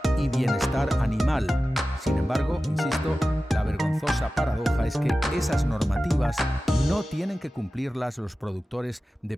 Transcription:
<<
  \new Staff \with { instrumentName = "Synth pluck" } { \time 4/4 \key ees \major \tempo 4 = 104 ees''16 r8 f''8 r16 ees''16 r16 ees''8 f''16 r4 r16 | ees''16 r8 f''8 r16 ees''16 r16 g''8 bes''16 r16 g''16 r16 f''16 r16 | f''16 r8 g''8 r16 f''16 r8 f''16 r16 aes''16 g''16 r16 ees''8 | r1 | }
  \new Staff \with { instrumentName = "Synth keys" } { \time 4/4 \key ees \major <c' ees' g' bes'>16 r16 <g' c''>16 <c' ees' g' bes'>4 r4. r16 <c' ees' g' bes'>16 r16 | <d' ees' g' bes'>16 r16 <g' c''>16 <d' ees' g' bes'>4 r2 r16 | <d' f' aes' bes'>16 r16 <aes' bes'>16 <d' f' aes' bes'>4 r4. r16 <d' ees' g' bes'>8 | r1 | }
  \new Staff \with { instrumentName = "FM bass" } { \clef bass \time 4/4 \key ees \major c,16 c,16 c8 c,16 c,16 c8 c,16 c,16 c8 c,8 d,8 | ees,16 ees,16 ees8 ees,16 ees,16 ees8 ees,16 ees,16 ees8 bes,,8 c,8 | d,16 d,16 d8 d,16 d,16 d8 d,16 d,16 d8 c,8 ees,8 | r1 | }
  \new DrumStaff \with { instrumentName = "Drums" } \drummode { \time 4/4 <hh bd>8 hh8 <hc hh>8 <hh bd>8 <hh bd>8 <hh bd>8 <hc hh>8 hh8 | <hh bd>8 hh8 <hc hh>8 <hh bd>8 <hh bd>8 hh8 <hc hh>8 hh8 | <hh bd>8 hh16 bd16 <hc hh>8 <hh bd>8 <hh bd>8 <hh bd>8 <hc hh>8 <cymc bd>8 | r4 r4 r4 r4 | }
>>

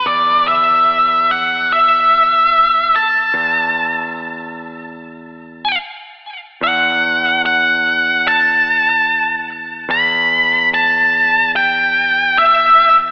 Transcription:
<<
  \new Staff \with { instrumentName = "Lead electric guitar" } { \time 4/4 \key a \dorian \tempo 4 = 73 d''8 e''4 fis''8 e''4. a''8~ | a''2. r4 | fis''4 fis''4 a''2 | b''4 a''4 g''4 e''8. r16 | }
  \new Staff \with { instrumentName = "Picked electric bass" } { \clef bass \time 4/4 \key a \dorian e,1 | e,2. r4 | e,1 | e,1 | }
>>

